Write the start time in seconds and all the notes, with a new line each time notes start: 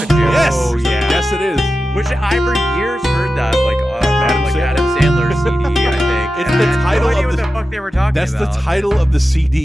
0.09 C2 F4, darbuka dum
0.85 G4
1.01 G4
1.09 G#4, darbuka tek
1.56 C2 G4
2.06 darbuka tek
2.31 F4
2.55 G4
3.03 C2 B4
3.53 C5
4.01 C2 G#4, darbuka tek
4.29 G4
4.77 F4
4.99 C2 F4, darbuka dum
5.76 G4
5.92 G4
5.98 F4, darbuka tek
6.46 C2 D#4
6.53 F4
6.62 D#4
6.95 darbuka tek
7.44 darbuka tek
7.93 C2, darbuka ka
8.42 darbuka ka
8.91 C2, darbuka tek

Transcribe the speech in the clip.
at you? Yes! Oh, Or something? yeah. yes, it is. Which I for years heard that like uh, from Adam like Sandler? Adam Sandler CD, I think. It's and the I had title no idea of what the- the fuck they were talking That's about. the title of the CD